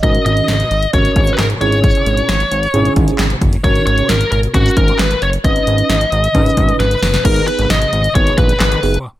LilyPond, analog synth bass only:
\new Staff \with { instrumentName = "Analog synth bass" } { \clef bass \time 4/4 \key gis \minor \tempo 4 = 133 gis,,8 gis,,8 gis,,8 gis,,8 gis,,8 gis,,8 gis,,8 gis,,8~ | gis,,8 gis,,8 gis,,8 gis,,8 gis,,8 gis,,8 gis,,8 fis,,8 | gis,,8 gis,,8 gis,,8 gis,,8 gis,,8 gis,,8 gis,,8 fis,,8 | gis,,8 gis,,8 gis,,8 gis,,8 gis,,8 gis,,8 gis,,8 fis,,8 |
gis,,8 r16 gis,,16 gis,,8 gis,,8 gis,,8 ais,,8 gis,,8 fis,,8 | }